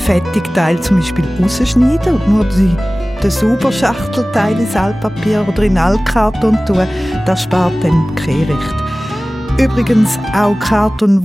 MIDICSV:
0, 0, Header, 1, 5, 480
1, 0, Start_track
1, 0, Tempo, 392670
1, 71, Time_signature, 4, 2, 24, 8
1, 13426, End_track
2, 0, Start_track
2, 0, Title_t, "Upright piano"
2, 0, Program_c, 0, 0
2, 68, Note_on_c, 0, 73, 88
2, 305, Note_on_c, 0, 71, 99
2, 317, Note_off_c, 0, 73, 0
2, 755, Note_off_c, 0, 71, 0
2, 774, Note_on_c, 0, 71, 76
2, 1002, Note_off_c, 0, 71, 0
2, 1020, Note_on_c, 0, 71, 83
2, 1742, Note_on_c, 0, 73, 82
2, 1768, Note_off_c, 0, 71, 0
2, 2220, Note_on_c, 0, 76, 77
2, 2242, Note_off_c, 0, 73, 0
2, 2452, Note_on_c, 0, 73, 77
2, 2473, Note_off_c, 0, 76, 0
2, 2674, Note_off_c, 0, 73, 0
2, 2692, Note_on_c, 0, 73, 72
2, 2753, Note_off_c, 0, 73, 0
2, 2929, Note_on_c, 0, 71, 68
2, 3400, Note_on_c, 0, 76, 82
2, 3612, Note_off_c, 0, 71, 0
2, 3870, Note_on_c, 0, 74, 80
2, 3912, Note_off_c, 0, 76, 0
2, 4106, Note_on_c, 0, 72, 95
2, 4114, Note_off_c, 0, 74, 0
2, 4822, Note_on_c, 0, 74, 94
2, 4873, Note_off_c, 0, 72, 0
2, 5044, Note_off_c, 0, 74, 0
2, 5062, Note_on_c, 0, 74, 85
2, 5307, Note_on_c, 0, 76, 88
2, 5337, Note_off_c, 0, 74, 0
2, 5792, Note_on_c, 0, 79, 91
2, 5827, Note_off_c, 0, 76, 0
2, 6727, Note_off_c, 0, 79, 0
2, 7263, Note_on_c, 0, 81, 80
2, 7749, Note_on_c, 0, 78, 86
2, 7765, Note_off_c, 0, 81, 0
2, 7987, Note_on_c, 0, 76, 84
2, 8001, Note_off_c, 0, 78, 0
2, 8701, Note_on_c, 0, 78, 86
2, 8734, Note_off_c, 0, 76, 0
2, 8920, Note_off_c, 0, 78, 0
2, 8938, Note_on_c, 0, 78, 91
2, 8999, Note_off_c, 0, 78, 0
2, 9179, Note_on_c, 0, 81, 97
2, 9634, Note_off_c, 0, 81, 0
2, 9645, Note_on_c, 0, 83, 89
2, 10571, Note_off_c, 0, 83, 0
2, 12289, Note_on_c, 0, 81, 84
2, 12516, Note_on_c, 0, 79, 97
2, 12547, Note_off_c, 0, 81, 0
2, 12757, Note_on_c, 0, 81, 99
2, 12781, Note_off_c, 0, 79, 0
2, 12996, Note_on_c, 0, 84, 95
2, 13020, Note_off_c, 0, 81, 0
2, 13426, Note_off_c, 0, 84, 0
2, 13426, End_track
3, 0, Start_track
3, 0, Title_t, "Harmonica"
3, 0, Program_c, 1, 22
3, 10396, Note_on_c, 1, 75, 90
3, 11093, Note_off_c, 1, 75, 0
3, 11122, Note_on_c, 1, 70, 94
3, 11599, Note_on_c, 1, 67, 78
3, 11617, Note_off_c, 1, 70, 0
3, 11828, Note_off_c, 1, 67, 0
3, 11838, Note_on_c, 1, 67, 88
3, 12068, Note_off_c, 1, 67, 0
3, 13426, End_track
4, 0, Start_track
4, 0, Title_t, "Steel-string acoustic guitar"
4, 0, Program_c, 2, 25
4, 79, Note_on_c, 2, 40, 91
4, 546, Note_on_c, 2, 52, 57
4, 558, Note_on_c, 2, 56, 60
4, 567, Note_on_c, 2, 59, 62
4, 573, Note_on_c, 2, 64, 65
4, 765, Note_off_c, 2, 64, 0
4, 779, Note_off_c, 2, 52, 0
4, 779, Note_on_c, 2, 64, 55
4, 785, Note_off_c, 2, 56, 0
4, 789, Note_off_c, 2, 59, 0
4, 810, Note_on_c, 2, 59, 47
4, 987, Note_off_c, 2, 40, 0
4, 1015, Note_off_c, 2, 64, 0
4, 1029, Note_on_c, 2, 47, 98
4, 1031, Note_off_c, 2, 59, 0
4, 1500, Note_on_c, 2, 52, 63
4, 1513, Note_on_c, 2, 56, 56
4, 1520, Note_on_c, 2, 59, 63
4, 1527, Note_on_c, 2, 64, 60
4, 1942, Note_off_c, 2, 47, 0
4, 1962, Note_off_c, 2, 52, 0
4, 1968, Note_off_c, 2, 56, 0
4, 1972, Note_off_c, 2, 59, 0
4, 1975, Note_off_c, 2, 64, 0
4, 1983, Note_on_c, 2, 45, 81
4, 2463, Note_on_c, 2, 52, 53
4, 2474, Note_on_c, 2, 57, 63
4, 2479, Note_on_c, 2, 61, 62
4, 2489, Note_on_c, 2, 64, 66
4, 2684, Note_off_c, 2, 64, 0
4, 2698, Note_off_c, 2, 52, 0
4, 2699, Note_on_c, 2, 64, 55
4, 2703, Note_off_c, 2, 57, 0
4, 2706, Note_off_c, 2, 61, 0
4, 2728, Note_on_c, 2, 61, 48
4, 2900, Note_off_c, 2, 45, 0
4, 2936, Note_off_c, 2, 64, 0
4, 2949, Note_on_c, 2, 55, 91
4, 2951, Note_off_c, 2, 61, 0
4, 3414, Note_off_c, 2, 55, 0
4, 3429, Note_on_c, 2, 55, 54
4, 3443, Note_on_c, 2, 59, 62
4, 3453, Note_on_c, 2, 65, 64
4, 3650, Note_off_c, 2, 65, 0
4, 3661, Note_off_c, 2, 55, 0
4, 3665, Note_on_c, 2, 65, 56
4, 3668, Note_off_c, 2, 59, 0
4, 3695, Note_on_c, 2, 59, 49
4, 3900, Note_off_c, 2, 65, 0
4, 3907, Note_on_c, 2, 48, 82
4, 3915, Note_off_c, 2, 59, 0
4, 4390, Note_on_c, 2, 52, 80
4, 4398, Note_on_c, 2, 55, 84
4, 4405, Note_on_c, 2, 60, 82
4, 4411, Note_on_c, 2, 64, 89
4, 4614, Note_off_c, 2, 64, 0
4, 4623, Note_off_c, 2, 52, 0
4, 4627, Note_off_c, 2, 55, 0
4, 4629, Note_on_c, 2, 64, 48
4, 4630, Note_off_c, 2, 60, 0
4, 4652, Note_on_c, 2, 60, 44
4, 4824, Note_off_c, 2, 48, 0
4, 4863, Note_off_c, 2, 64, 0
4, 4874, Note_off_c, 2, 60, 0
4, 4874, Note_on_c, 2, 43, 89
4, 5349, Note_on_c, 2, 52, 83
4, 5359, Note_on_c, 2, 55, 87
4, 5370, Note_on_c, 2, 60, 94
4, 5375, Note_on_c, 2, 64, 83
4, 5572, Note_off_c, 2, 64, 0
4, 5583, Note_off_c, 2, 52, 0
4, 5586, Note_on_c, 2, 64, 55
4, 5588, Note_off_c, 2, 55, 0
4, 5594, Note_off_c, 2, 60, 0
4, 5611, Note_on_c, 2, 60, 44
4, 5788, Note_off_c, 2, 43, 0
4, 5822, Note_off_c, 2, 64, 0
4, 5834, Note_off_c, 2, 60, 0
4, 5837, Note_on_c, 2, 45, 84
4, 6309, Note_on_c, 2, 52, 84
4, 6316, Note_on_c, 2, 57, 84
4, 6327, Note_on_c, 2, 60, 91
4, 6333, Note_on_c, 2, 64, 92
4, 6750, Note_off_c, 2, 45, 0
4, 6769, Note_off_c, 2, 52, 0
4, 6773, Note_off_c, 2, 57, 0
4, 6779, Note_off_c, 2, 60, 0
4, 6782, Note_off_c, 2, 64, 0
4, 6798, Note_on_c, 2, 47, 92
4, 7254, Note_off_c, 2, 47, 0
4, 7280, Note_on_c, 2, 48, 84
4, 7735, Note_off_c, 2, 48, 0
4, 7761, Note_on_c, 2, 50, 85
4, 8216, Note_off_c, 2, 50, 0
4, 8231, Note_on_c, 2, 50, 87
4, 8243, Note_on_c, 2, 57, 89
4, 8248, Note_on_c, 2, 62, 91
4, 8257, Note_on_c, 2, 66, 105
4, 8460, Note_off_c, 2, 66, 0
4, 8465, Note_off_c, 2, 50, 0
4, 8471, Note_off_c, 2, 57, 0
4, 8473, Note_off_c, 2, 62, 0
4, 8475, Note_on_c, 2, 66, 58
4, 8501, Note_on_c, 2, 62, 46
4, 8707, Note_off_c, 2, 66, 0
4, 8720, Note_off_c, 2, 62, 0
4, 8728, Note_on_c, 2, 45, 94
4, 9186, Note_on_c, 2, 50, 83
4, 9197, Note_on_c, 2, 57, 83
4, 9208, Note_on_c, 2, 62, 85
4, 9216, Note_on_c, 2, 66, 96
4, 9416, Note_off_c, 2, 66, 0
4, 9422, Note_off_c, 2, 50, 0
4, 9428, Note_off_c, 2, 57, 0
4, 9430, Note_on_c, 2, 66, 60
4, 9433, Note_off_c, 2, 62, 0
4, 9456, Note_on_c, 2, 62, 47
4, 9634, Note_off_c, 2, 45, 0
4, 9664, Note_off_c, 2, 66, 0
4, 9677, Note_off_c, 2, 62, 0
4, 9680, Note_on_c, 2, 43, 90
4, 10149, Note_on_c, 2, 50, 83
4, 10159, Note_on_c, 2, 55, 82
4, 10167, Note_on_c, 2, 59, 92
4, 10176, Note_on_c, 2, 67, 85
4, 10377, Note_off_c, 2, 67, 0
4, 10383, Note_off_c, 2, 50, 0
4, 10388, Note_off_c, 2, 55, 0
4, 10392, Note_off_c, 2, 59, 0
4, 10392, Note_on_c, 2, 67, 59
4, 10417, Note_on_c, 2, 59, 45
4, 10590, Note_off_c, 2, 43, 0
4, 10624, Note_off_c, 2, 67, 0
4, 10637, Note_off_c, 2, 59, 0
4, 10640, Note_on_c, 2, 45, 90
4, 11093, Note_off_c, 2, 45, 0
4, 11115, Note_on_c, 2, 47, 80
4, 11570, Note_off_c, 2, 47, 0
4, 11592, Note_on_c, 2, 48, 85
4, 12061, Note_on_c, 2, 52, 86
4, 12069, Note_on_c, 2, 57, 89
4, 12076, Note_on_c, 2, 60, 89
4, 12084, Note_on_c, 2, 64, 92
4, 12286, Note_off_c, 2, 64, 0
4, 12296, Note_off_c, 2, 52, 0
4, 12301, Note_off_c, 2, 57, 0
4, 12301, Note_on_c, 2, 64, 55
4, 12304, Note_off_c, 2, 60, 0
4, 12326, Note_on_c, 2, 60, 42
4, 12502, Note_off_c, 2, 48, 0
4, 12536, Note_off_c, 2, 64, 0
4, 12549, Note_off_c, 2, 60, 0
4, 12553, Note_on_c, 2, 47, 87
4, 13006, Note_off_c, 2, 47, 0
4, 13022, Note_on_c, 2, 48, 76
4, 13426, Note_off_c, 2, 48, 0
4, 13426, End_track
5, 0, Start_track
5, 0, Title_t, "Upright bass"
5, 0, Program_c, 3, 32
5, 74, Note_on_c, 3, 40, 89
5, 929, Note_off_c, 3, 40, 0
5, 1037, Note_on_c, 3, 35, 76
5, 1891, Note_off_c, 3, 35, 0
5, 1985, Note_on_c, 3, 33, 93
5, 2845, Note_off_c, 3, 33, 0
5, 2946, Note_on_c, 3, 31, 82
5, 3807, Note_off_c, 3, 31, 0
5, 3912, Note_on_c, 3, 36, 90
5, 4770, Note_off_c, 3, 36, 0
5, 4868, Note_on_c, 3, 43, 80
5, 5729, Note_off_c, 3, 43, 0
5, 5835, Note_on_c, 3, 33, 91
5, 6693, Note_off_c, 3, 33, 0
5, 6795, Note_on_c, 3, 28, 77
5, 7653, Note_off_c, 3, 28, 0
5, 7756, Note_on_c, 3, 38, 93
5, 8186, Note_off_c, 3, 38, 0
5, 8233, Note_on_c, 3, 36, 81
5, 8643, Note_off_c, 3, 36, 0
5, 8719, Note_on_c, 3, 35, 81
5, 9126, Note_off_c, 3, 35, 0
5, 9198, Note_on_c, 3, 33, 80
5, 9606, Note_off_c, 3, 33, 0
5, 9678, Note_on_c, 3, 31, 94
5, 10533, Note_off_c, 3, 31, 0
5, 10638, Note_on_c, 3, 38, 81
5, 11492, Note_off_c, 3, 38, 0
5, 11596, Note_on_c, 3, 36, 90
5, 12449, Note_off_c, 3, 36, 0
5, 12555, Note_on_c, 3, 35, 82
5, 12960, Note_off_c, 3, 35, 0
5, 13027, Note_on_c, 3, 36, 77
5, 13426, Note_off_c, 3, 36, 0
5, 13426, End_track
0, 0, End_of_file